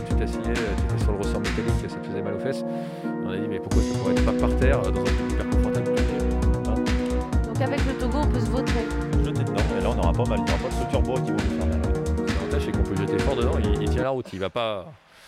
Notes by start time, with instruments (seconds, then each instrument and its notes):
Already playing: analog synth pad D#3 F3 A#3
0.10 analog synth bass A#1, synth keys A#3 D#4 F4 A#4, kick, closed hi-hat
0.22 analog synth bass A#1
0.33 synth keys A#3 D#4 F4 C#5, closed hi-hat
0.44 analog synth bass A#1, synth keys A#3 D#4 F4 A#4, closed hi-hat
0.56 snare, closed hi-hat
0.67 analog synth bass A#1
0.78 kick, closed hi-hat
0.89 analog synth bass A#2, closed hi-hat
1.01 analog synth bass A#1, kick, closed hi-hat
1.23 analog synth bass A#1, synth keys A#3 D#4 F4 A#4, closed hi-hat
1.35 closed hi-hat
1.46 analog synth bass A#1, snare, clap, closed hi-hat
1.57 synth keys A#3 D#4 F4 A#4
1.68 analog synth bass A#2, kick, open hi-hat
1.79 closed hi-hat
1.91 synth keys A#3 D#4 F4 A#4
2.14 synth keys A#3 D#4 F4 A#4
2.25 synth keys A#3 D#4 F4 C#5
3.04 synth keys A#3 D#4 F4 A#4
3.37 synth keys A#3 D#4 F4 A#4
3.71 analog synth bass B1, analog synth pad D#3 F#3 B3, synth keys B3 D#4 F#4 B4, kick, closed hi-hat, crash
3.83 closed hi-hat
3.94 analog synth bass B2, closed hi-hat
4.05 synth keys B3 D#4 F#4 B4, closed hi-hat
4.17 analog synth bass B1, kick, snare, closed hi-hat
4.28 synth keys B3 D#4 F#4 B4, closed hi-hat
4.39 analog synth bass B1, closed hi-hat
4.50 analog synth bass B1, closed hi-hat
4.62 analog synth bass B1, synth keys B3 D#4 F#4 B4, kick, closed hi-hat
4.73 analog synth bass B2, closed hi-hat
4.84 analog synth bass B1, closed hi-hat
4.96 synth keys B3 D#4 F#4 B4, closed hi-hat
5.07 analog synth bass B1, kick, snare, clap, closed hi-hat
5.18 synth keys B3 D#4 F#4 B4, closed hi-hat
5.30 analog synth bass B1, closed hi-hat
5.40 closed hi-hat
5.52 analog synth bass B1, synth keys B3 D#4 F#4 B4, kick, closed hi-hat
5.64 closed hi-hat
5.75 analog synth bass B2, closed hi-hat
5.86 synth keys B3 D#4 F#4 B4, closed hi-hat
5.97 analog synth bass B1, kick, snare, closed hi-hat
6.09 synth keys B3 D#4 F#4 A#4, closed hi-hat
6.20 analog synth bass B1, closed hi-hat
6.31 analog synth bass B1, closed hi-hat
6.42 analog synth bass B1, synth keys B3 D#4 F#4 B4, kick, closed hi-hat
6.54 analog synth bass B2, closed hi-hat
6.65 analog synth bass B1, closed hi-hat
6.76 synth keys B3 D#4 F#4 B4, closed hi-hat
6.88 analog synth bass B1, kick, snare, clap, closed hi-hat
6.99 synth keys B3 D#4 F#4 B4, closed hi-hat
7.10 analog synth bass B1, closed hi-hat
7.21 closed hi-hat
7.32 analog synth bass A#1, analog synth pad D3 F3 A#3, synth keys A#3 D4 F4 A#4, kick, closed hi-hat
7.44 closed hi-hat
7.55 analog synth bass A#2, closed hi-hat
7.66 synth keys A#3 D4 F4 A#4, closed hi-hat
7.78 analog synth bass A#1, kick, snare, closed hi-hat
7.89 synth keys A#3 D4 F4 A#4, closed hi-hat
8.00 analog synth bass A#1, closed hi-hat
8.12 analog synth bass A#1, closed hi-hat
8.23 analog synth bass A#1, synth keys A#3 D4 F4 G#4, kick, closed hi-hat
8.34 analog synth bass A#2, closed hi-hat
8.45 analog synth bass A#1, closed hi-hat
8.57 synth keys A#3 D4 F4 A#4, closed hi-hat
8.68 analog synth bass A#1, kick, snare, clap, closed hi-hat
8.79 synth keys A#3 D4 F4 A#4, closed hi-hat
8.90 analog synth bass A#1, closed hi-hat
9.01 closed hi-hat
9.13 analog synth bass A#1, synth keys A#3 D4 F4 G#4, kick, closed hi-hat
9.24 closed hi-hat
9.35 analog synth bass A#2, closed hi-hat
9.47 synth keys A#3 D4 F4 G#4, closed hi-hat
9.58 analog synth bass A#1, kick, snare, closed hi-hat
9.69 synth keys A#3 D4 F4 A#4, closed hi-hat
9.80 analog synth bass A#1, open hi-hat
9.92 analog synth bass A#1, closed hi-hat
10.03 analog synth bass A#1, synth keys A#3 D4 F4 A#4, kick, closed hi-hat
10.14 analog synth bass A#2, closed hi-hat
10.25 analog synth bass A#1, synth keys A#5, closed hi-hat
10.37 synth keys A#3 D4 F4 A#4, closed hi-hat
10.48 analog synth bass A#1, synth keys F#5, kick, snare, clap, closed hi-hat
10.60 synth keys A#3 D4 F4 A#4, closed hi-hat
10.71 analog synth bass A#1, synth keys F5, open hi-hat
10.82 closed hi-hat
10.93 analog synth bass D#2, analog synth pad D#3 F#3, synth keys A#3 D#4 F#4 A#4, kick, closed hi-hat
11.05 closed hi-hat
11.16 analog synth bass D#3, closed hi-hat
11.27 synth keys A#3 D#4 F#4 A#4, closed hi-hat
11.39 analog synth bass D#2, kick, snare, closed hi-hat
11.50 synth keys A#3 D#4 F#4 C#5, closed hi-hat
11.61 analog synth bass D#2, closed hi-hat
11.72 analog synth bass D#2, closed hi-hat
11.84 analog synth bass D#2, synth keys A#3 D#4 F#4 A#4, kick, closed hi-hat
11.95 analog synth bass D#3, closed hi-hat
12.06 analog synth bass D#2, closed hi-hat
12.17 synth keys A#3 D#4 F#4 A#4, closed hi-hat
12.29 analog synth bass D#2, kick, snare, clap, closed hi-hat
12.40 synth keys A#3 D#4 F#4 G#4, closed hi-hat
12.51 analog synth bass D#2, closed hi-hat
12.62 closed hi-hat
12.74 analog synth bass D#2, synth keys A#3 D#4 F#4 A#4, kick, closed hi-hat
12.85 closed hi-hat
12.96 analog synth bass D#3, closed hi-hat
13.08 synth keys A#3 D#4 F#4 A#4, closed hi-hat
13.19 analog synth bass D#2, kick, snare, closed hi-hat
13.30 synth keys A#3 D#4 F#4 G#4, closed hi-hat
13.41 analog synth bass D#2, closed hi-hat
13.53 analog synth bass D#2, closed hi-hat
13.64 analog synth bass D#2, synth keys A#3 D#4 F#4 G#4, kick, closed hi-hat
13.75 analog synth bass D#3, closed hi-hat
13.86 analog synth bass D#2, synth keys F#5, closed hi-hat
13.98 synth keys A#3 D#4 F#4 A#4, closed hi-hat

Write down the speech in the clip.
Tu t'asseyais, tu étais sur le ressort métallique, ça te faisait mal aux fesses. Et on a dit, mais pourquoi ça pourrait être pas par terre, dans un truc hyper confortable, tout léger Donc avec le Togo, on peut se vautrer. On va se jeter dedans, et là, on aura pas mal. Il n'y aura pas de structure bois qui vont nous faire mal, ouais. L'avantage, c'est qu'on peut jeter fort dedans, il, il tient la route, il va pas.